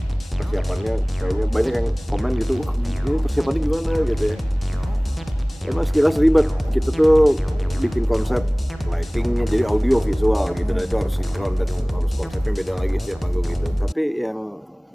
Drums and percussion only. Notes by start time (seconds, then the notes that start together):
0.10 closed hi-hat
0.20 open hi-hat
0.32 closed hi-hat
0.42 kick, closed hi-hat
0.54 closed hi-hat
0.64 open hi-hat
0.76 closed hi-hat
0.86 kick, closed hi-hat
0.98 closed hi-hat
1.08 open hi-hat
1.20 closed hi-hat
1.30 kick, closed hi-hat
1.42 closed hi-hat
1.53 open hi-hat
1.64 closed hi-hat
1.75 kick, closed hi-hat
1.86 closed hi-hat
1.97 open hi-hat
2.08 closed hi-hat
2.19 kick, closed hi-hat
2.30 closed hi-hat
2.41 open hi-hat
2.52 closed hi-hat
2.63 kick, closed hi-hat
2.74 closed hi-hat
2.85 open hi-hat
2.96 closed hi-hat
3.07 kick, closed hi-hat
3.18 closed hi-hat
3.29 open hi-hat
3.40 closed hi-hat
3.51 kick, closed hi-hat
3.62 closed hi-hat
3.73 open hi-hat
3.85 closed hi-hat
3.95 kick, closed hi-hat
4.07 closed hi-hat
4.17 open hi-hat
4.29 closed hi-hat
4.39 kick, closed hi-hat
4.51 closed hi-hat
4.61 open hi-hat
4.73 closed hi-hat
4.83 kick, closed hi-hat
4.95 closed hi-hat
5.05 open hi-hat
5.17 closed hi-hat
5.28 kick, closed hi-hat
5.39 closed hi-hat
5.50 open hi-hat
5.61 closed hi-hat
5.72 kick, closed hi-hat
5.83 closed hi-hat
5.94 open hi-hat
6.05 closed hi-hat
6.16 kick, closed hi-hat
6.27 closed hi-hat
6.38 open hi-hat
6.49 closed hi-hat
6.60 kick, closed hi-hat
6.71 closed hi-hat
6.82 open hi-hat
6.93 closed hi-hat
7.04 kick, closed hi-hat
7.15 closed hi-hat
7.26 open hi-hat
7.37 closed hi-hat
7.48 kick, closed hi-hat
7.60 closed hi-hat
7.70 open hi-hat
7.82 closed hi-hat
7.92 kick, closed hi-hat
8.04 closed hi-hat
8.14 open hi-hat
8.26 closed hi-hat
8.36 kick, closed hi-hat
8.48 closed hi-hat
8.58 open hi-hat
8.70 closed hi-hat
8.80 kick, closed hi-hat
8.92 closed hi-hat
9.03 open hi-hat
9.14 closed hi-hat
9.25 kick, closed hi-hat
9.36 closed hi-hat
9.47 open hi-hat
9.58 closed hi-hat
9.69 kick, closed hi-hat
9.80 closed hi-hat
9.91 open hi-hat
10.02 closed hi-hat
10.13 kick, closed hi-hat
10.24 closed hi-hat
10.35 open hi-hat
10.46 closed hi-hat
10.57 kick, closed hi-hat
10.68 closed hi-hat
10.79 open hi-hat
10.90 closed hi-hat
11.01 kick, closed hi-hat
11.12 closed hi-hat
11.23 open hi-hat
11.35 closed hi-hat
11.45 kick, closed hi-hat
11.57 closed hi-hat
11.67 open hi-hat
11.79 closed hi-hat
11.89 kick, closed hi-hat
12.01 closed hi-hat
12.11 open hi-hat
12.23 closed hi-hat
12.33 kick, closed hi-hat
12.45 closed hi-hat
12.55 open hi-hat
12.67 closed hi-hat
12.78 kick, closed hi-hat
12.89 closed hi-hat
13.00 open hi-hat
13.11 closed hi-hat
13.22 kick, closed hi-hat
13.33 closed hi-hat
13.44 open hi-hat
13.55 closed hi-hat
13.66 kick, closed hi-hat
13.77 closed hi-hat
13.88 open hi-hat